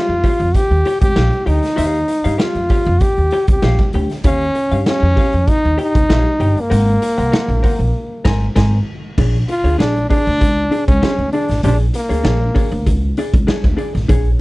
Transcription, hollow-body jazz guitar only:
Already playing: G4
0.09 muted hollow-body jazz guitar stroke
0.24 G4 C#5 F5
0.40 muted hollow-body jazz guitar stroke
0.55 muted hollow-body jazz guitar stroke
0.86 G4 C#5 G5
1.01 muted hollow-body jazz guitar stroke
1.16 G4 C#5 F5
1.32 muted hollow-body jazz guitar stroke
1.46 G4 C#5 G5
1.62 muted hollow-body jazz guitar stroke
1.76 G4 C#5 F5
2.08 muted hollow-body jazz guitar stroke
2.24 G4 C#5 F5
2.38 G4 C#5 F5
2.56 muted hollow-body jazz guitar stroke
2.70 G4 C#5 F5
2.86 muted hollow-body jazz guitar stroke
3.01 muted hollow-body jazz guitar stroke
3.32 G4 C#5 G5
3.49 muted hollow-body jazz guitar stroke
3.63 G4 C#5 F5
3.80 muted hollow-body jazz guitar stroke
3.94 G4 C#5 G5
4.11 muted hollow-body jazz guitar stroke
4.25 G4 C#5 F5
4.55 muted hollow-body jazz guitar stroke
4.72 G4 C#5 F5
4.86 G4 C#5 F5
5.03 muted hollow-body jazz guitar stroke
5.16 G4 C#5 F5
5.33 muted hollow-body jazz guitar stroke
5.47 muted hollow-body jazz guitar stroke
5.78 G4 C#5 G5
5.95 muted hollow-body jazz guitar stroke
6.09 G4 C#5 F5
6.26 muted hollow-body jazz guitar stroke
6.40 G4 C#5 G5
6.56 muted hollow-body jazz guitar stroke
6.70 A#4 C5 F#5
7.02 muted hollow-body jazz guitar stroke
7.18 A#4 C5 F#5
7.32 A#4 C5 F#5
7.49 muted hollow-body jazz guitar stroke
7.63 A#4 C5 F#5
7.79 muted hollow-body jazz guitar stroke
8.25 A#4 C5 G#5
8.55 A#4 C5 G#5
9.18 D4 G#4 C#5
9.49 muted hollow-body jazz guitar stroke
9.64 D4 G#4 C#5
9.78 D4 G#4 C#5
9.96 muted hollow-body jazz guitar stroke
10.10 D4 G#4 C#5
10.26 muted hollow-body jazz guitar stroke
10.41 muted hollow-body jazz guitar stroke
10.71 D4 G#4 D5
10.88 muted hollow-body jazz guitar stroke
11.02 D4 G#4 C#5
11.18 muted hollow-body jazz guitar stroke
11.33 D4 G#4 D5
11.50 muted hollow-body jazz guitar stroke
11.64 D4 G#4 C#5
11.93 muted hollow-body jazz guitar stroke
12.09 D4 G#4 C#5
12.24 D4 G#4 C#5
12.40 muted hollow-body jazz guitar stroke
12.54 D4 G#4 C#5
12.71 muted hollow-body jazz guitar stroke
12.86 muted hollow-body jazz guitar stroke
13.18 D4 G#4 D5
13.34 muted hollow-body jazz guitar stroke
13.47 D4 G#4 C#5
13.64 muted hollow-body jazz guitar stroke
13.77 D4 G#4 D5
13.94 muted hollow-body jazz guitar stroke
14.08 D4 G#4 C#5

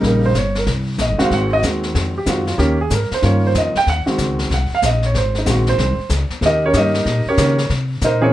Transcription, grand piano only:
Already playing: C#3 G3 A#3 D#4
0.07 A#4
0.26 C5
0.38 C#5
0.58 A#4
1.01 D#5
1.18 D#3 G#3 C4 F#4 F5
1.34 F#5
1.53 D#5
1.63 D#3 G#3 C4 F#4
2.18 G4
2.26 D#3 G#3 C4 F4 F#4
2.47 F4
2.58 D#3 A#3 C#4 G4
2.81 G#4
2.90 A4
2.95 A#4
3.14 C5
3.22 D#3 A#3 C#4 F4 C#5
3.47 C5
3.58 D#5
3.77 G5
3.90 F#5
4.06 D#3 G#3 C4 F#4
4.54 F#5
4.75 F5
4.86 D#5
5.06 C#5
5.17 C5
5.38 D#4
5.45 D#3 G#3 C4 F#4
5.50 F#4
5.69 C5
6.46 D#4 G4 A#4 D#5
6.66 C#4 G4 A#4 C#5
6.73 D#3 A#3 C#4 G4 D#5
6.78 D#4 G4 A#4
7.29 C#4 G4 A#4 C#5
7.38 D#3 A#3 C#4 G4
8.04 D#4 A#4 C5 D#5
8.21 E3 A#3 C4 C#4 G#4 C#5

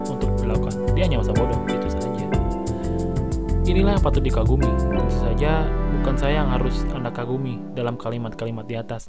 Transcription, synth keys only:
Already playing: G3 B3 D4 F#4 A4
1.35 G3 B3 D4 F#4 A4
1.67 G3 B3 D4 F#4 A4
2.32 G3 C4 E4 F4 A4
4.60 G3 C4 E4 F4 C5
4.91 G3 D4 E4
4.97 F#4 B4

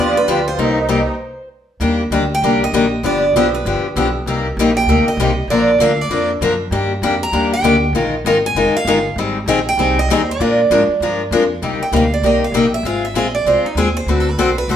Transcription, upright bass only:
Already playing: D#2
0.28 D2
0.57 C2
1.80 D#2
2.11 D2
2.42 C2
2.72 A#1
3.03 G1
3.34 B1
3.65 G1
3.82 muted upright bass stroke
3.96 B1
4.26 C2
4.57 A#1
4.86 D2
5.17 C2
5.48 A#1
5.78 D2
6.09 F2
6.41 F#2
6.71 G2
7.02 F2
7.32 D#2
7.63 D2
7.93 A#1
8.25 G#1
8.55 F1
8.85 G1
9.16 G#1
9.46 A#1
9.77 C2
10.08 D#2
10.40 A#2
10.70 G#2
10.88 muted upright bass stroke
11.00 G2
11.31 F2
11.62 C2
11.81 muted upright bass stroke
11.92 D2
12.22 C2
12.52 A#1
12.83 G#1
13.14 A#1
13.45 C2
13.63 muted upright bass stroke
13.75 D#2
14.06 D2
14.38 B1
14.68 C2

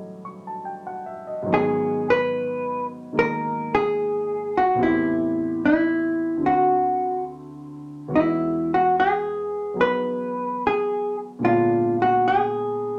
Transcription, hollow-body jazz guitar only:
1.54 G#4
2.10 B4
3.19 A#4
3.75 G#4
4.57 F#4
4.83 E4
5.65 E4
6.46 F#4
8.16 E4
8.74 F#4
9.00 G#4
9.81 B4
10.67 G#4
11.45 F4
12.02 F#4
12.28 G#4

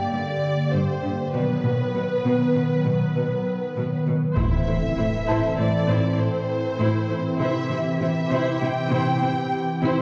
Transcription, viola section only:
4.37 E4 C5
4.67 E4 C5
4.97 E4 C5
5.27 E4 C5
5.58 E4 C5
5.88 E4 C5
6.18 E4 C5
6.79 E4 C5
7.09 E4 C5
7.40 E4 C5
7.70 E4 C5
8.01 E4 C5
8.32 E4 C5
8.61 E4 C5
8.92 E4 C5
9.22 E4 C5
9.83 E4 C5

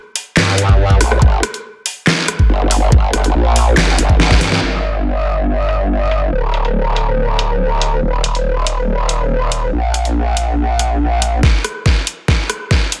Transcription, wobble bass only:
0.37 G2
1.01 A#1
1.22 G1
2.50 G1
2.92 G1
3.13 G1
3.35 A#1
3.77 G1
3.99 G1
4.41 G2
4.62 G1
6.33 D1
8.03 D#1
9.73 A#1

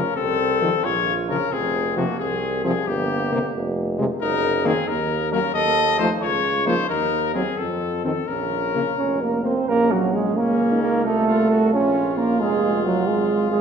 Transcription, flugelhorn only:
Already playing: C#4
0.17 C4
0.84 F4
1.29 C#4
1.52 C4
1.98 A#3
2.20 C4
2.65 C4
2.88 A#3
4.21 D#4
4.66 C4
4.88 D#4
5.32 C#4
5.54 A4
5.98 D#4
6.21 F4
6.66 D#4
6.89 D#4
7.35 C4
7.58 C4
8.04 C4
8.28 C#4
8.98 C#5
9.22 A#4
9.45 C5
9.69 A#4
9.91 F#4
10.14 G#4
10.37 A#4
10.83 A#4
11.06 A4
11.73 C#5
12.18 A#4
12.41 G#4
12.85 F#4
13.08 G#4
13.51 G#4

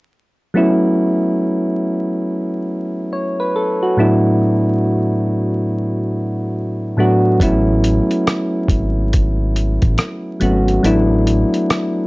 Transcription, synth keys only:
0.54 F#3 A3 B3 C#4 E4
3.13 C#5
3.40 B4
3.56 A4
3.83 F#4
3.97 A2 F#3 A3 B3 D4 E4
6.97 A2 F#3 A3 B3 D4 F#4
7.40 F#3 A3 B3 C#4 E4
10.40 F#3 A3 B3 C#4 F#4
10.83 F#3 A3 B3 D4 E4

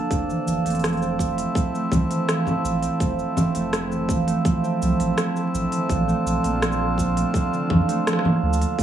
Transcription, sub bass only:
0.11 F1
0.47 F1
0.65 F1
1.92 C2
2.64 A1
3.01 F1
3.37 F1
3.55 F1
4.82 C2
5.00 A1
5.54 A1
5.90 A#1
6.26 A#1
6.44 A#1
7.70 F2
8.42 D2
8.79 A#1

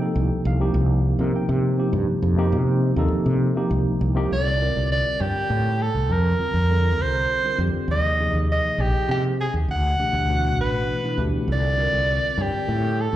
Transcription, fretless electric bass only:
0.16 C2
0.45 C2
0.74 C2
1.19 C3
1.49 C3
1.93 G2
2.08 muted fretless electric bass stroke
2.23 F2
2.52 C3
2.96 D#2
3.12 muted fretless electric bass stroke
3.26 C3
3.71 C2
4.01 C2
4.31 C2
4.76 C2
5.20 G2
5.35 muted fretless electric bass stroke
5.50 A2
5.94 C2
6.10 F2
6.39 muted fretless electric bass stroke
6.54 F2
6.99 C2
7.58 F2
7.73 muted fretless electric bass stroke
7.88 D#2
8.33 D#2
8.78 A#1
8.94 muted fretless electric bass stroke
9.09 C3
9.54 D#2
9.68 D2
9.99 muted fretless electric bass stroke
10.13 D2
10.58 A1
11.18 D2
11.33 muted fretless electric bass stroke
11.48 C2
11.93 C2
12.38 G2
12.53 muted fretless electric bass stroke
12.68 A2

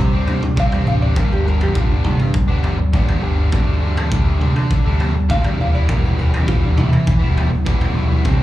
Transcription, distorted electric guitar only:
Already playing: C3
0.13 G3 C4 D4
0.42 muted distorted electric guitar stroke
0.56 C3 G3 C4 D4
0.86 C3 G3 C4 D4
1.01 G3 C4 D4
1.16 G2 D3 G3 B3 D4
1.45 D3 G3 B3 D4
1.60 G3 B3 D4
1.74 G2 D3 G3 B3 D4
2.04 D3 G3 B3 D4
2.19 muted distorted electric guitar stroke
2.48 G3 B3 D4
2.78 muted distorted electric guitar stroke
2.92 G2 D3 G3 B3 D4
3.21 D3 G3 B3 D4
3.36 G3 B3 D4
3.51 D3 G3 A3 D4
3.80 D3 G3 A3 D4
3.96 G3 A3 D4
4.10 D3 G3 A3 D4
4.40 D3 G3 A3 D4
4.55 muted distorted electric guitar stroke
4.85 G3 A3 D4
5.15 muted distorted electric guitar stroke
5.29 D3 G3 A3 D4
5.58 E3 G3 B3 E4
5.73 G3 B3 E4
5.87 E3 G3 B3 E4
6.18 E3 G3 B3 E4
6.32 G3 B3 E4
6.47 E3 G3 B3 E4
6.77 E3 G3 B3 E4
6.92 muted distorted electric guitar stroke
7.20 G3 B3 E4
7.50 muted distorted electric guitar stroke
7.65 E3 G3 B3 E4
7.94 E3 G3 B3 E4
8.10 G3 B3 E4
8.24 C3 G3 C4 D4

